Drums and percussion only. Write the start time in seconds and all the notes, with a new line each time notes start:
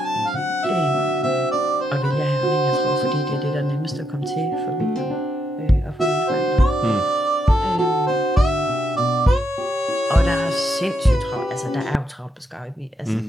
5.69 kick
6.58 kick
7.48 kick
8.37 kick
9.26 kick
10.16 kick
11.05 kick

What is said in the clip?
Mm. Øhm, at vælge Herning, jeg tror, fordi det er det, der er nemmest at komme til for William øh, og for mine forældre. Mm. Øhm, og der er sindssygt travlt, altså der er jo travlt på Skype, altså mm.